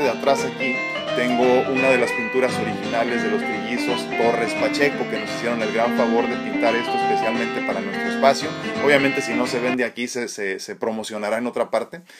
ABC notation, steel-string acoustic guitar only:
X:1
M:4/4
L:1/8
Q:"Swing" 1/4=172
K:F
V:1 name="Steel-string acoustic guitar"
[C,E,B,CG] [B,CG] [C,E,B,CG] [B,CG] [_E,A,_EF] [E,A,EF] [F,,C,E,A,EF] [E,A,EF] | [G,,D,F,=B,DG] [F,B,DG] [G,,D,F,B,DG] [F,B,DG] [F,B,DG] [F,B,DG] [G,,D,F,B,DG] [F,B,DG] | [C,E,B,CG] [B,CG] [C,E,B,CG] [B,CG] [E,B,CG] [B,CG] [C,E,B,CG] [B,CG] | [F,,C,_E,A,CF] [E,A,CF] [F,,C,E,A,CF] [E,A,CF] [E,A,CF] [E,A,CF] [F,,C,E,A,CF] [E,A,CF] |
[C,E,B,CG] [B,CG] [C,E,B,CG] [B,CG] [E,B,CG] [B,CG] [C,E,B,CG] [B,CG] | [C,E,B,CG] [B,CG] [C,E,B,CG] [B,CG] [E,B,CG] [B,CG] [C,E,B,CG] [B,CG] | [F,,C,_E,A,CF] [E,A,CF] [F,,C,E,A,CF] [E,A,CF] [E,A,CF] [E,A,CF] [F,,C,E,A,CF] [E,A,CF] |]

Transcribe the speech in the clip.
de atrás aquí tengo una de las pinturas originales de los trillizos Torres Pacheco que nos hicieron el gran favor de pintar esto especialmente para nuestro espacio. Obviamente si no se vende aquí se, se, promocionará en otra parte,